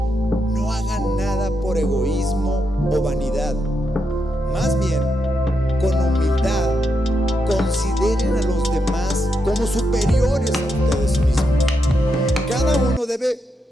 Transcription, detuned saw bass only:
0, 0, Header, 1, 2, 480
1, 0, Start_track
1, 0, Tempo, 454545
1, 1058, Time_signature, 4, 2, 24, 8
1, 13693, End_track
2, 0, Start_track
2, 0, Title_t, "Detuned saw bass"
2, 0, Program_c, 0, 39
2, 0, Note_on_c, 0, 33, 83
2, 1039, Note_off_c, 0, 33, 0
2, 1057, Note_on_c, 0, 31, 84
2, 2960, Note_off_c, 0, 31, 0
2, 2981, Note_on_c, 0, 26, 83
2, 4883, Note_off_c, 0, 26, 0
2, 4900, Note_on_c, 0, 36, 83
2, 6802, Note_off_c, 0, 36, 0
2, 6819, Note_on_c, 0, 33, 82
2, 8722, Note_off_c, 0, 33, 0
2, 8735, Note_on_c, 0, 31, 87
2, 10640, Note_off_c, 0, 31, 0
2, 10657, Note_on_c, 0, 26, 99
2, 10884, Note_off_c, 0, 26, 0
2, 11381, Note_on_c, 0, 36, 81
2, 12569, Note_off_c, 0, 36, 0
2, 13297, Note_on_c, 0, 36, 79
2, 13693, Note_off_c, 0, 36, 0
2, 13693, End_track
0, 0, End_of_file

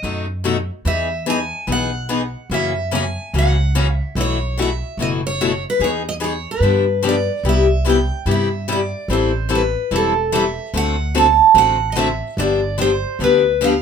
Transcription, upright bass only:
0, 0, Header, 1, 2, 480
1, 0, Start_track
1, 0, Key_signature, 4, "major"
1, 0, Tempo, 411241
1, 1001, Time_signature, 4, 2, 24, 8
1, 8687, Key_signature, 0, "major"
1, 16119, End_track
2, 0, Start_track
2, 0, Title_t, "Upright bass"
2, 0, Program_c, 0, 32
2, 30, Note_on_c, 0, 42, 76
2, 803, Note_off_c, 0, 42, 0
2, 991, Note_on_c, 0, 40, 76
2, 1765, Note_off_c, 0, 40, 0
2, 1953, Note_on_c, 0, 35, 74
2, 2726, Note_off_c, 0, 35, 0
2, 2913, Note_on_c, 0, 42, 83
2, 3687, Note_off_c, 0, 42, 0
2, 3893, Note_on_c, 0, 37, 80
2, 4659, Note_off_c, 0, 37, 0
2, 4848, Note_on_c, 0, 35, 91
2, 5616, Note_off_c, 0, 35, 0
2, 5806, Note_on_c, 0, 30, 74
2, 6575, Note_off_c, 0, 30, 0
2, 6763, Note_on_c, 0, 40, 80
2, 7533, Note_off_c, 0, 40, 0
2, 7706, Note_on_c, 0, 43, 86
2, 8482, Note_off_c, 0, 43, 0
2, 8677, Note_on_c, 0, 36, 81
2, 9449, Note_off_c, 0, 36, 0
2, 9637, Note_on_c, 0, 43, 79
2, 10408, Note_off_c, 0, 43, 0
2, 10602, Note_on_c, 0, 33, 86
2, 11371, Note_off_c, 0, 33, 0
2, 11566, Note_on_c, 0, 28, 77
2, 12333, Note_off_c, 0, 28, 0
2, 12530, Note_on_c, 0, 38, 90
2, 13296, Note_off_c, 0, 38, 0
2, 13474, Note_on_c, 0, 33, 77
2, 14246, Note_off_c, 0, 33, 0
2, 14438, Note_on_c, 0, 31, 84
2, 15208, Note_off_c, 0, 31, 0
2, 15395, Note_on_c, 0, 38, 77
2, 16119, Note_off_c, 0, 38, 0
2, 16119, End_track
0, 0, End_of_file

